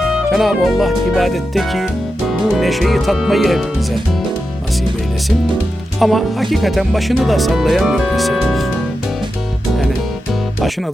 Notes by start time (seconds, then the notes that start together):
Already playing: D#4 G4 D#5 F5
0.02 A#1 D#3 G3 D4 F4, open hi-hat
0.23 D5
0.33 D#3 G3 D4 F4 D#5, snare, closed hi-hat
0.52 C#2 G#3 A#3 C#4 E4 C5
0.64 F#1 F#3 C#4 E4 A#4, open hi-hat
0.94 F#3 G#3 A#3 C#4 E4 A#4, snare, closed hi-hat
1.14 E4 A#4 C#5 F#5, open hi-hat
1.25 C#2 F#3 C#4 E4 A#4, open hi-hat
1.57 F#3 C#4 E4 A#4 C#5 F#5, snare, closed hi-hat
1.76 muted upright bass stroke, open hi-hat
1.88 D#2 B2 G#3 C#4 D#4, ride
2.19 A#1 B2 D#3 F#3 G#3 B3 C#4 D#4 F#4, hi-hat pedal, ride
2.38 snare, ride
2.50 B1 B2 F#3 G#3 B3 C#4 D#4 F#4 B4, ride
2.81 C#2 B2 F#3 G#3 B3 C#4 D#4 A#4, hi-hat pedal, ride
3.00 F#3 C#4 D#4 A4, muted upright bass stroke, kick, crash
3.12 D#2 D#3 A3 C#4 F#4
3.31 F#3 A3 C#4 D#4 F4
3.44 C#2 D#3 A3 C#4 F#4, hi-hat pedal, ride
3.63 muted upright bass stroke, ride
3.74 D2 D3 F#3 C4 E4, ride
3.85 snare
3.95 snare
4.05 E2 D3 F#3 C4 E4, hi-hat pedal, ride
4.24 G#3 B3 D#4 E4 F#4, muted upright bass stroke, snare, ride
4.36 C#2 C#3 F#3 B3 E4, ride
4.67 B1 C#3 F#3 B3 E4, hi-hat pedal, ride
4.86 snare, ride
4.98 C#2 C#3 F#3 B3 E4, ride
5.18 ride
5.29 D#2 C#3 F#3 B3 E4, hi-hat pedal, ride
5.49 G3 B3 D4 E4 F#4, snare, ride
5.60 E2 E3 G3 D4 F#4, ride
5.91 G2 E3 G3 D4 F#4, hi-hat pedal, ride
6.12 G3 A#3 C#4 E4 A4
6.23 A2 A3 C#4 G4 A#4
6.42 snare
6.53 E2 G3 A3 A#3 C#4 E4 G4 A4 A#4, snare, hi-hat pedal
6.73 kick, crash
6.85 D2 D3 F#3 B3 E4
7.16 C#2 D3 E3 F#3 A3 B3 E4 F#4, hi-hat pedal, ride
7.36 A3 B3 D4 E4 F#4
7.47 B1 D3 F#3 A3 B3 E4 F#4 B4, ride
7.67 snare
7.78 D2 D3 F#3 A3 B3 D4 E4 F#4 G#4 A4 D5, hi-hat pedal, ride
7.98 B3 F#4 G4 C#5, muted upright bass stroke, kick, crash
8.10 D#2 D#3 B3 C#4 G4
8.41 B1 D#3 G3 B3 C#4 D#4 G4 F#5, hi-hat pedal, ride
8.60 kick, ride
8.71 F#1 D#3 B3 C#4 G4, ride
9.02 G1 D#3 B3 C#4 G4, hi-hat pedal, ride
9.21 snare
9.33 G#1 G#3 B3 F#4 A#4, ride
9.53 kick
9.64 A#1 F#3 G#3 A#3 B3 D#4 F#4 G#4 A#4, hi-hat pedal, ride
9.83 kick, ride
9.95 B1 G#3 B3 F#4 A#4, ride
10.15 muted upright bass stroke
10.26 G#1 G#3 B3 F#4 A#4, hi-hat pedal, ride
10.57 C#2 C#3 E3 B3 C#4 D#4 G#4, ride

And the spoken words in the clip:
Cenab-ı Allah ibadetteki bu neşeyi tatmayı hepimize nasip eylesin. Ama hakikaten başını da sallayamıyor ise yani başını